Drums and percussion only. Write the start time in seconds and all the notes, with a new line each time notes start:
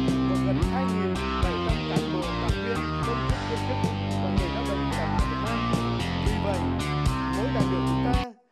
0.08 snare, closed hi-hat
0.35 closed hi-hat
0.62 kick, closed hi-hat
0.88 closed hi-hat
1.16 closed hi-hat
1.43 kick, closed hi-hat
1.69 kick, closed hi-hat
1.96 snare, closed hi-hat
2.22 closed hi-hat
2.49 kick, closed hi-hat
2.75 closed hi-hat
3.03 closed hi-hat
3.29 kick, crash
3.56 closed hi-hat
3.84 snare, closed hi-hat
4.11 snare, closed hi-hat
4.38 kick, snare, closed hi-hat
4.66 closed hi-hat
4.92 closed hi-hat
5.19 kick, closed hi-hat
5.47 closed hi-hat
5.73 snare, closed hi-hat
6.00 closed hi-hat
6.26 kick, closed hi-hat
6.54 closed hi-hat
6.80 closed hi-hat
7.06 kick, closed hi-hat
7.33 closed hi-hat
7.60 snare, closed hi-hat
7.87 closed hi-hat
8.14 kick, closed hi-hat